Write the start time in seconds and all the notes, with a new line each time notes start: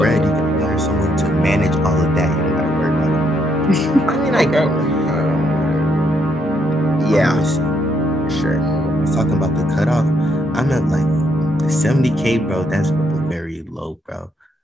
Already playing: D#2 D#3 G#3 C#4 D#4 F#4 A#4 D#5